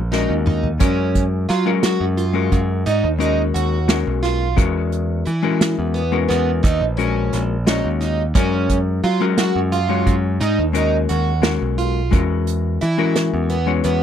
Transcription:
Already playing: A#1
0.12 G#3 C#4 D#4 F#4 A#4, snare
0.30 D#2
0.46 D#4, mid tom
0.63 floor tom
0.80 F#2 G#3 C#4 F#4 A#4, kick, closed hi-hat
1.15 kick, closed hi-hat
1.49 F#3 F4, snare, closed hi-hat
1.66 G#3 C#4 F#4 A#4
1.83 F#4, snare, closed hi-hat
2.01 F#2
2.18 F4, closed hi-hat
2.33 G#3 C#4 F#4 A#4
2.52 F#2, kick, closed hi-hat
2.86 G#2 D#4, closed hi-hat
3.04 D#2
3.19 G#3 C#4 D#4 F#4 A#4, closed hi-hat
3.54 D#2 F#4, closed hi-hat
3.88 G#3 C#4 F#4 A#4, snare, closed hi-hat
4.07 B1
4.23 F4, snare, closed hi-hat
4.56 E2 G#3 C#4 F#4 A#4, kick, closed hi-hat
4.92 closed hi-hat
5.26 E3 E4, closed hi-hat
5.43 G#3 C#4 F#4 A#4
5.61 snare, closed hi-hat
5.79 E2
5.94 B3, closed hi-hat
6.12 G#3 C#4 F#4 A#4
6.29 E2 B3, snare, closed hi-hat
6.63 D#2 D#4, kick, closed hi-hat
6.81 A#1
6.97 G#3 C#4 F#4 A#4, closed hi-hat
7.33 A#1, snare, closed hi-hat
7.66 G#3 C#4 D#4 F#4 C#5, snare, closed hi-hat
7.85 D#2
8.01 D#4, snare, closed hi-hat
8.35 F#2 G#3 C#4 F#4 A#4, kick, closed hi-hat
8.69 kick, closed hi-hat
9.04 F#3 F4, closed hi-hat
9.20 G#3 C#4 F#4 A#4
9.38 F#4, snare, closed hi-hat
9.56 F#2
9.72 F4, closed hi-hat
9.89 G#3 C#4 F#4 C#5
10.06 F#2, kick, closed hi-hat
10.41 G#2 D#4, closed hi-hat
10.59 D#2
10.73 G#3 C#4 D#4 F#4 A#4, closed hi-hat
11.09 D#2 F#4, closed hi-hat
11.42 G#3 C#4 F#4 A#4, snare, closed hi-hat
11.62 B1
11.78 F4, closed hi-hat
12.11 E2 G#3 C#4 F#4 A#4, kick, closed hi-hat
12.47 closed hi-hat
12.81 E3 E4, closed hi-hat
12.98 G#3 C#4 F#4 A#4
13.16 snare, closed hi-hat
13.34 E2
13.50 B3, closed hi-hat
13.66 G#3 C#4 F#4 C#5
13.84 E2 B3, closed hi-hat

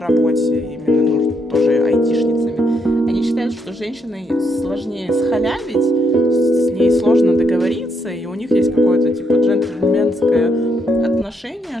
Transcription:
0.08 B3 D#4 G#4 B4
0.88 B3 D#4 G#4 A#4
1.53 B3 D#4 G#4 B4
1.93 A#3 D#4 F#4 A#4
2.59 A#3 D#4 F#4 A#4
2.85 A#3 D#4 F#4 A#4
4.30 C#4 D#4 F#4 B4
5.09 C#4 D#4 F#4 B4
5.74 C#4 D#4 F#4 B4
6.14 B3 E4 G#4 B4
6.80 B3 E4 G#4 B4
7.06 B3 E4 G#4 B4
8.51 B3 D#4 G#4 B4
8.77 B3 D#4 G#4 B4
9.30 B3 D#4 G#4 B4
9.82 B3 D#4 G#4 C#5
10.22 B3 D#4 G#4 B4
10.35 A#3 D#4 F#4 A#4
10.88 A#3 D#4 F#4 C#5

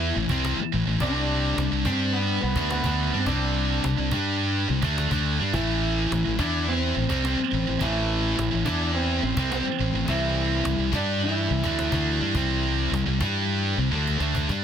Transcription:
Already playing: E2 E3 B3 E4
0.16 A1 A2 E3
0.29 C2 C3 G3 C4, cajon bass
0.45 cajon slap
0.58 muted fingered electric bass stroke, muted distorted electric guitar stroke
0.73 A1 A2 E3
0.87 A1 A2 E3
1.00 C2 C3 G3 C4 D4 D5, cajon bass
1.57 C2 C3 G3, cajon slap
1.72 C2 C3 G3
1.85 G2 G3 C4 D4 G4 C5, cajon bass
2.12 B3 B4
2.42 C2 C3 G3 B3 B4
2.56 D2 D3 A3 D4, cajon bass
2.70 B3 B4, cajon slap
2.84 D2 D3 A3 D4, cajon bass
3.13 G2 G3 D4
3.19 C4
3.26 C2 C3 G3 C4 D4 D5, cajon bass
3.84 C2 C3 G3, cajon slap
3.98 C2 C3 G3
4.12 G2 G3 D4 G4, cajon bass
4.69 C2 C3 G3
4.83 D2 D3 A3 D4, cajon bass
4.98 cajon slap
5.11 D2 D3 A3 D4, cajon bass
5.40 G2 G3 D4
5.53 A1 A2 E3 A3 E4, cajon bass
6.11 A1 A2 E3, cajon slap
6.25 A1 A2 E3
6.39 E2 E3 B3 D4 E4 D5, cajon bass
6.68 C4 C5
6.96 A1 A2 E3
7.10 C2 C3 G3 C4, cajon bass
7.24 C4 C5, cajon slap
7.38 muted distorted electric guitar stroke, muted fingered electric bass stroke
7.51 A1 A2 E3
7.67 A1 A2 E3
7.81 A1 A2 E3 A3 E4, cajon bass
8.37 A1 A2 E3, cajon slap
8.51 A1 A2 E3
8.65 E2 E3 B3 D4 E4 D5, cajon bass
8.94 C4 C5
9.23 A1 A2 E3 C4 C5
9.36 C2 C3 G3 C4, cajon bass
9.51 C4 C5, cajon slap
9.65 muted distorted electric guitar stroke, muted fingered electric bass stroke
9.79 A1 A2 E3
9.93 A1 A2 E3
10.08 C2 C3 E3 G3 C4 E4, cajon bass
10.64 C2 C3 G3, cajon slap
10.78 C2 C3 G3
10.92 G2 G3 D4 G4 D5, cajon bass
10.96 G4
11.24 E3 E4
11.49 C2 C3 G3
11.63 D2 D3 A3 D4, cajon bass
11.79 cajon slap
11.92 D2 D3 A3 D4, cajon bass
12.20 G2 G3 D4
12.34 C2 C3 G3 C4, cajon bass
12.91 C2 C3 G3, cajon slap
13.06 C2 C3 G3, cajon slap
13.20 G2 G3 D4 G4, cajon bass
13.78 C2 C3 G3
13.91 D2 D3 A3 D4
14.07 cajon slap
14.20 D2 D3 A3 D4, cajon slap
14.35 cajon bass
14.49 G2 G3 D4, cajon bass

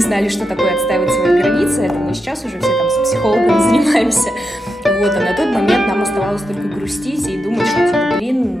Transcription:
Already playing: D5
0.04 D2 D4
0.40 A4
0.57 D2 C5
0.91 D4
1.06 D2 C5
1.25 F4
1.42 D3 D4
1.57 F#2
1.93 G2
2.08 A2
2.45 A4
2.60 A2 C5
2.96 C#4
3.12 A2 C5
3.33 F4
3.49 C#4 E4
3.63 A2 C#4
3.99 A4
4.16 G3 B4
4.52 B4
4.66 G3
4.85 D5
5.03 B4
5.18 G3 A4
5.37 G#4
5.52 D4 G4
5.68 G3 G4
6.06 D4
6.20 D2 D3
6.56 D3
6.71 D2
7.23 D2 A4
7.58 B3 A4
7.67 D4
7.75 D2 F4
7.93 D4
8.11 A4

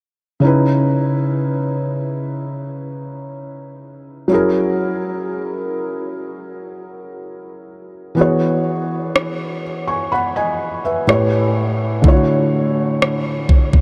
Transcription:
0.40 C#3 C#4 D#4
0.45 E4 B4
4.28 F#3 C#4 E4
4.32 G#4 A#4
8.15 E3 B3 F#4
8.19 G#4 C#5
9.16 cross-stick
9.87 G#5 C#6
10.12 F#5 B5
10.36 D#5 G#5
10.85 B4 E5
11.07 A2 A3 G4 B4 C#5, cross-stick
12.02 D3 A3 E4, kick
12.07 F4 C#5
12.13 F#4
13.02 cross-stick
13.49 kick
13.73 kick

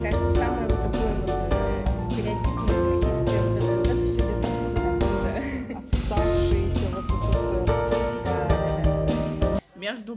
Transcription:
0.11 F2 F4 A#4 D5, kick, closed hi-hat
0.35 D3 F#4 A4 D5, kick, closed hi-hat
0.69 A1 F#4 A4 D5, kick, closed hi-hat
0.93 F1 F#4 A4 D5, snare, closed hi-hat
1.27 F#1 F#4 A4 D5, closed hi-hat
1.51 G1 G2 G4 A#4 D5, kick, closed hi-hat
1.86 A#1 G5, kick, closed hi-hat
1.98 A5
2.10 snare, closed hi-hat
2.27 A#5
2.44 A#1 C6, kick, closed hi-hat
2.57 D6, snare
2.68 F2 F4 A4 C5, kick, closed hi-hat
3.01 C2 F4 A4 D#5, kick, closed hi-hat
3.26 A1 F4 A4 C5, snare, closed hi-hat
3.59 A#1 A#2 F4 A#4 C#5, closed hi-hat
3.68 D5
3.84 kick, closed hi-hat
4.19 A#1 F4 A#4 D5, kick, closed hi-hat
4.42 F4 A#4 F5, snare, closed hi-hat
4.76 D2 F4 A#4 F5, kick, closed hi-hat
5.01 G1 G2 G4 A#4 D5, kick, snare, crash
5.93 G1, kick, snare, crash
6.17 F1 F4 A4 D#5, kick, crash
6.34 closed hi-hat
6.51 F1, kick, closed hi-hat
6.74 snare, closed hi-hat
6.93 D#6
7.09 G1 C6, kick, closed hi-hat
7.21 A1 D#5, snare, closed hi-hat
7.32 A#1 A#2 A4 A#4 D5, kick, closed hi-hat
7.67 A#2 A4 A#4 D5, kick, closed hi-hat
7.91 A4 A#4 D5, snare, closed hi-hat
8.25 F2 A4 A#4 D5, closed hi-hat
8.37 D2
8.50 D#2 D#3 D#4 G4 D5, kick, closed hi-hat
8.67 closed hi-hat
8.84 D#2 D#4 G4 D5, kick, closed hi-hat
9.07 D#4 G4 D5, snare, closed hi-hat
9.41 F2 D#4 G4 D5, kick, closed hi-hat
9.54 G2, snare, closed hi-hat

